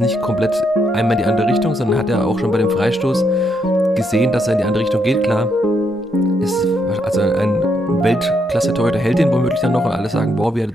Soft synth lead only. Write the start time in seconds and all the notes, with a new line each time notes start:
Already playing: C#5
0.13 D#5
0.88 F5
2.38 G#4
2.51 A#4
3.00 C#5
3.13 C5
3.38 C5
3.63 C#5
4.00 F5
4.13 D#5
4.50 D#5
4.63 C5
5.13 C5
5.51 A#4
5.63 G#4
6.39 G#4
6.51 A#4
6.76 C5
7.01 C#5
7.13 C5
7.63 C#5
8.01 F5
8.13 D#5
8.51 C#5
8.63 C#5
9.13 C#5
9.51 D#5
9.63 F5
10.38 G#4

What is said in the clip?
nicht komplett einmal in die andere Richtung, sondern hat er auch schon bei dem Freistoß gesehen, dass er in die andere Richtung geht, klar. Ist also ein Weltklasse-Torhüter hält den womöglich dann noch und alle sagen, wow, wie hat er